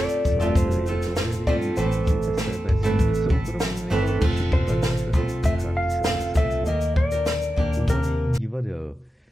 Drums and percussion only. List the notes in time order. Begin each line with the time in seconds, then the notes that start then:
0.09 shaker
0.25 kick, shaker
0.41 shaker
0.55 kick, shaker
0.71 shaker
0.86 shaker
1.02 snare, shaker
1.16 snare, shaker
1.32 shaker
1.47 kick
1.62 shaker
1.77 shaker
1.92 shaker
2.07 kick, shaker
2.23 shaker
2.38 snare, shaker
2.53 shaker
2.69 kick
2.84 shaker
2.99 kick, shaker
3.15 shaker
3.30 kick
3.45 shaker
3.60 snare, shaker
3.76 shaker
4.07 shaker
4.22 kick, crash
4.37 shaker
4.52 kick
4.68 shaker
4.83 snare, shaker
4.97 shaker
5.13 kick, shaker
5.29 shaker
5.44 kick, shaker
5.59 shaker
5.90 shaker
6.04 snare, shaker
6.20 shaker
6.35 kick, shaker
6.51 shaker
6.66 shaker
6.81 shaker
6.96 kick
7.11 shaker
7.26 snare, shaker
7.42 shaker
7.58 kick
7.73 shaker
7.88 kick, shaker
8.03 shaker
8.33 snare, shaker